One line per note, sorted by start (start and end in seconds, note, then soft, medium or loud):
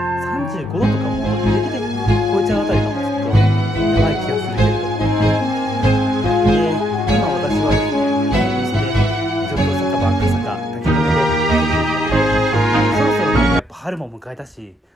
0.00 0.40 F2 medium
0.00 0.40 C3 soft
0.00 0.40 F3 soft
0.00 0.16 C4 soft
0.00 0.40 F4 medium
0.00 0.40 C5 medium
0.00 0.38 A5 soft
0.17 0.40 C4 soft
0.37 0.83 D#3 soft
0.37 0.60 D#4 medium
0.37 0.60 C#5 soft
0.37 0.60 G5 soft
0.60 1.88 G#2 soft
0.60 0.83 C#4 soft
0.60 0.83 A#4 soft
0.68 1.93 G#3 soft
0.72 2.05 D#4 soft
0.77 2.02 G#4 soft
0.81 0.90 G#1 medium
0.81 0.90 G#2 medium
0.81 1.21 G#3 medium
0.81 1.20 C4 medium
0.81 1.01 D#4 medium
0.81 1.01 G#4 medium
0.81 3.29 G#5 medium
1.23 1.31 G#1 soft
1.23 1.32 G#2 soft
1.23 1.65 C4 medium
1.23 1.66 F4 medium
1.23 1.32 G#4 soft
1.23 1.33 C5 soft
1.44 1.52 G#1 medium
1.44 1.52 G#2 medium
1.44 1.64 D#4 soft
1.44 1.64 G#4 medium
1.66 2.07 A#3 soft
1.66 1.80 D#4 medium
1.78 1.85 G#4 medium
1.90 3.15 G#2 soft
1.90 2.07 F#4 medium
1.94 3.28 G#3 soft
1.99 3.30 C#4 soft
2.03 3.33 G#4 soft
2.07 2.15 G#1 medium
2.07 2.15 G#2 medium
2.07 2.49 G#3 soft
2.07 2.49 F4 medium
2.07 2.27 F4 medium
2.07 2.27 G#4 medium
2.50 2.58 G#1 soft
2.50 2.58 G#2 soft
2.50 2.91 G#3 medium
2.50 2.91 D#4 medium
2.50 2.58 G#4 soft
2.50 2.58 C#5 soft
2.71 2.79 G#1 medium
2.71 2.79 G#2 medium
2.71 2.91 F4 medium
2.71 2.90 G#4 medium
2.92 3.32 F3 soft
2.92 3.33 C#4 medium
3.16 4.39 G#2 soft
3.20 4.53 B3 soft
3.25 4.56 E4 soft
3.29 3.41 G#1 medium
3.29 3.41 G#2 medium
3.29 3.74 B3 medium
3.29 4.58 F#4 soft
3.29 4.55 F#5 medium
3.34 3.92 G#2 medium
3.34 3.74 E3 medium
3.34 3.53 F#4 medium
3.34 3.53 B4 medium
3.74 3.84 G#1 soft
3.74 3.84 G#2 soft
3.74 4.16 G#3 medium
3.74 4.15 E4 medium
3.74 3.83 B4 soft
3.74 3.82 E5 soft
3.95 4.05 G#1 medium
3.95 4.04 G#2 medium
3.95 4.15 F#4 medium
3.95 4.15 B4 medium
4.17 4.58 F#3 soft
4.17 4.30 D#4 medium
4.30 4.36 G#4 medium
4.40 5.65 G#2 soft
4.45 5.69 C4 soft
4.45 4.51 F#4 medium
4.49 5.74 D#4 soft
4.54 5.00 G#3 medium
4.54 4.99 F4 medium
4.54 5.78 G#4 soft
4.54 4.77 G#4 medium
4.54 4.77 C5 medium
4.54 7.03 G#5 medium
4.58 4.66 G#1 medium
4.58 4.67 G#2 medium
4.98 5.09 G#1 soft
4.98 5.08 G#2 soft
4.98 5.41 C4 medium
4.98 5.40 D#4 medium
4.98 5.08 C5 soft
4.98 5.08 D#5 soft
5.21 5.30 G#1 medium
5.21 5.29 G#2 medium
5.21 5.40 G#4 medium
5.21 5.40 C5 medium
5.40 5.82 A#3 medium
5.40 5.80 C4 medium
5.66 6.89 G#2 medium
5.70 7.02 C4 soft
5.75 7.05 D#4 soft
5.80 5.91 G#1 medium
5.80 5.91 G#2 medium
5.80 7.07 G#3 medium
5.80 6.22 C4 medium
5.80 7.02 G#4 soft
5.80 6.02 G#4 medium
5.80 6.02 C5 medium
6.24 6.33 G#1 soft
6.24 6.32 G#2 soft
6.24 6.65 F4 medium
6.24 6.33 C5 medium
6.24 6.33 D#5 soft
6.45 6.53 G#1 medium
6.45 6.54 G#2 medium
6.45 6.65 G#4 medium
6.45 6.65 C5 medium
6.66 6.80 D#4 medium
6.80 6.94 G#4 medium
6.90 8.13 G#2 medium
6.90 7.07 F#4 medium
6.94 8.27 C#4 soft
6.99 8.29 F4 soft
7.03 7.48 F3 medium
7.03 7.36 F4 medium
7.03 8.32 G#4 soft
7.07 7.16 G#1 medium
7.07 7.16 G#2 medium
7.07 7.27 G#4 medium
7.07 7.27 C#5 medium
7.07 8.30 G#5 medium
7.49 7.57 G#1 soft
7.49 7.58 G#2 soft
7.49 8.30 G#3 medium
7.49 7.89 D#4 medium
7.49 7.57 C#5 medium
7.49 7.57 F5 soft
7.70 7.78 G#1 medium
7.70 7.79 G#2 medium
7.70 7.89 G#4 medium
7.70 7.89 C#5 medium
7.91 8.32 C#4 medium
8.15 9.50 G#2 medium
8.19 9.52 E4 soft
8.24 9.47 F#4 soft
8.32 8.41 G#1 medium
8.32 8.40 G#2 medium
8.32 8.73 F#3 medium
8.32 8.74 B3 medium
8.32 8.51 B4 medium
8.32 8.51 E5 medium
8.32 9.58 F#5 medium
8.73 8.82 G#1 soft
8.73 8.82 G#2 soft
8.73 9.55 E3 medium
8.73 9.15 E4 medium
8.73 8.82 E5 medium
8.73 8.82 F#5 soft
8.94 9.03 G#1 medium
8.94 9.03 G#2 medium
8.94 9.14 B4 medium
8.94 9.14 E5 medium
9.16 9.29 E4 medium
9.30 9.43 E4 medium
9.39 10.35 F#2 soft
9.43 10.37 C#4 soft
9.43 9.58 E4 medium
9.48 10.40 F#4 soft
9.53 10.36 G#4 soft
9.53 9.76 C#5 medium
9.57 9.65 F#1 medium
9.57 9.66 F#2 medium
9.57 9.98 F#3 medium
9.57 10.20 C#4 medium
9.57 9.76 G#4 medium
9.57 10.63 G#5 medium
9.99 10.07 F#1 soft
9.99 10.07 F#2 soft
9.99 10.41 A#3 medium
9.99 10.08 C#5 soft
9.99 10.07 F#5 soft
10.20 10.29 F#1 medium
10.20 10.29 F#2 medium
10.20 10.78 A#2 soft
10.20 10.30 C4 medium
10.20 10.40 G#4 medium
10.20 10.40 C#5 soft
10.28 10.81 D4 soft
10.33 10.83 F4 soft
10.37 10.85 G#4 soft
10.42 10.64 G#3 soft
10.42 10.84 A#3 medium
10.85 10.94 D#2 medium
10.85 11.45 D#3 medium
10.85 12.13 D#3 medium
10.85 11.45 A#3 medium
10.85 11.05 A#3 soft
10.85 11.05 D#4 medium
10.85 11.65 D#4 soft
10.85 12.07 G4 medium
10.85 11.45 A#4 medium
10.85 11.66 G5 medium
10.85 12.07 A#5 medium
10.96 11.68 D#4 soft
11.07 11.15 D#2 soft
11.07 11.15 D#4 soft
11.07 11.26 G4 soft
11.16 11.47 D#5 soft
11.27 11.36 D#2 soft
11.27 11.36 D#4 soft
11.27 11.58 G4 soft
11.27 11.37 G4 soft
11.38 12.12 G5 soft
11.48 11.56 D#2 medium
11.48 11.68 A#3 medium
11.48 11.69 D#4 medium
11.48 12.52 D#5 soft
11.48 11.68 D#5 medium
11.48 11.58 D#5 medium
11.59 12.13 G4 soft
11.69 11.78 D#2 soft
11.69 12.10 D#4 medium
11.69 11.89 D#4 soft
11.69 11.78 D#4 soft
11.69 11.84 D#4 medium
11.69 11.75 D#5 medium
11.69 11.83 D#5 medium
11.69 12.13 G5 medium
11.79 11.99 A#3 soft
11.84 11.98 D#4 medium
11.84 11.95 D#5 medium
11.84 11.97 D#5 medium
11.90 13.04 D#4 soft
11.97 12.12 A#3 soft
11.97 12.12 D#4 medium
11.97 12.10 D#5 medium
11.97 12.11 D#5 medium
12.11 12.19 G#1 medium
12.11 13.37 G#2 medium
12.11 12.31 C4 medium
12.11 12.53 C4 medium
12.11 12.30 D#4 medium
12.11 12.92 D#4 medium
12.11 12.52 G#4 medium
12.11 12.52 C5 medium
12.11 12.53 C5 medium
12.11 12.94 G#5 medium
12.11 13.33 G#5 medium
12.21 13.14 C4 soft
12.32 12.40 G#1 soft
12.32 12.40 D#4 soft
12.32 12.93 G#4 soft
12.43 12.83 C5 soft
12.53 12.61 G#1 soft
12.53 12.93 A#3 medium
12.53 12.62 D#4 medium
12.53 12.94 F4 medium
12.53 12.61 G#4 medium
12.53 12.93 A#4 medium
12.53 12.94 A#4 medium
12.53 12.72 D#5 soft
12.63 13.37 G#5 medium
12.73 12.81 G#1 medium
12.73 12.93 C4 medium
12.73 12.93 D#4 medium
12.93 13.01 G#1 medium
12.93 13.35 G#3 medium
12.93 13.02 D#4 soft
12.93 13.35 D#4 medium
12.93 13.38 D#4 medium
12.93 13.34 G#4 medium
12.93 13.37 G#4 medium
12.93 13.35 G#4 medium
12.93 13.35 G#5 medium
13.05 13.37 D#4 medium
13.15 13.37 C4 medium
13.25 13.37 D#3 soft
13.35 13.43 A#1 medium
13.35 13.59 A#2 medium
13.35 13.59 A#3 medium
13.35 13.54 A#3 medium
13.35 13.54 C#4 medium
13.35 13.59 C#4 medium
13.35 13.59 A#4 medium
13.35 13.59 F5 medium
13.35 13.59 C#6 medium
13.46 13.59 C#4 soft
13.55 13.59 A#1 medium
13.55 13.59 C#4 medium
13.55 13.59 F4 medium